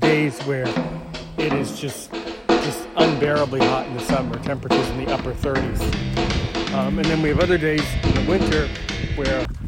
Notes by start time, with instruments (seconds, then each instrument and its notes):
0.02 snare
0.39 hi-hat pedal
0.64 snare
0.76 high tom
1.13 hi-hat pedal
1.38 snare
1.51 floor tom
1.88 hi-hat pedal
2.12 snare
2.25 snare
2.49 snare
2.62 hi-hat pedal
2.99 snare
3.23 kick
3.36 kick, hi-hat pedal
3.60 snare
3.97 snare
4.09 hi-hat pedal, high tom
4.34 kick
4.46 kick
4.70 snare
4.82 hi-hat pedal
5.07 snare
5.19 kick
5.43 kick
5.55 floor tom, hi-hat pedal
5.80 snare
5.92 upright bass C2, ride
6.16 snare, ride
6.30 upright bass E2, hi-hat pedal, ride
6.55 muted upright bass stroke, snare, ride
6.67 upright bass G2, ride
7.04 upright bass F2, snare, hi-hat pedal, ride
7.29 kick
7.41 upright bass E2, ride
7.78 upright bass B2, hi-hat pedal, ride
8.03 muted upright bass stroke, snare, ride
8.16 upright bass G#2, ride
8.28 snare
8.40 snare
8.52 upright bass E2, hi-hat pedal, ride
8.75 ride
8.89 upright bass A1, ride
9.25 upright bass B1, hi-hat pedal, ride
9.38 snare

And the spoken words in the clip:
days where it is just just unbearably hot in the summer, temperatures in the upper 30s. Um, and then we have other days in the winter where